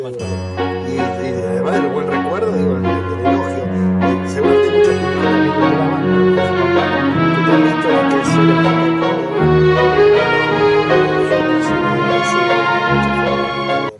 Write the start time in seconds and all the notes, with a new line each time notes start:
0.19 F#2, triangle
0.38 C#4
0.59 C#4 F#4 A#4
0.78 F#5
0.99 C#4 F#4 A#4 C#5
1.18 A#4
1.36 F#2
1.55 C#4
1.73 C#4 F#4 A#4
1.94 F#5
2.12 C#4 F#4 A#4 C#5
2.32 A#4
2.49 F#2
2.68 C#4
2.85 C#4 F4 B4
3.06 F5
3.25 C#4 F4 B4 C#5
3.45 B4
3.63 F#2
3.82 C#4
4.02 C#4 F4 B4
4.23 F5
4.43 C#4 F4 G#4 B4 C#5
4.64 B4
4.83 F#1 F#2 F#4, triangle
5.03 C#3
5.21 F#3 A#3 C#4 D#4 A#4 C#5 F#5
5.43 C#3
5.62 D#3 F#3 A#3 C#4 A#4 C#5 F#5
5.82 C#3
6.00 F#1 F#2 F#4
6.19 C#4
6.37 C#3 F#3 A#3 A#4 C#5 F#5
6.57 C#4 F4
6.77 F#3 A#3 D#4 A#4 C#5 F#5
6.96 C#3 C#4
7.14 E1 E2 E3 E4
7.32 A#3
7.51 F#3 A#3 C#4 D#4 A#4 C#5 F#5
7.71 A#3
7.90 F#3 A#3 B3 C#4 A#4 C#5 F#5
8.09 A#3
8.26 E1 E2 E3 E4
8.45 C#4
8.64 F#3 A#3 A#4 C#5 F#5
8.84 C#4
9.02 F#3 A#3 D#4 A#4 C#5 F#5
9.21 A#3
9.32 G#4
9.38 D#2 D#3 F#4
9.57 D#4
9.76 F#3 B3 B4 D#5 F#5
9.95 D#4 G#4
10.14 F#3 B3 F4 A#4 B4 D#5 F#5
10.34 D#4
10.51 D#2 D#3 G#4
10.70 D#4
10.90 F#3 C4 F#4 C5 D#5 F#5
11.10 D#4
11.30 F#3 C4 D#4 F4 C5 D#5 F#5
11.50 D#4
11.68 C#2 C#3 F4
11.88 G#3
12.07 G#3 C#4 C#5 F5 C#6
12.29 G#3
12.49 G#3 A#3 C#4 C#5 F5 A#5
12.69 G#3
12.88 C#2 C#3 G#5
13.07 C#4
13.27 G#3 C#4 C#5 F5 C#6
13.48 C#4
13.68 G#3 C#4 D#4 C#5 F5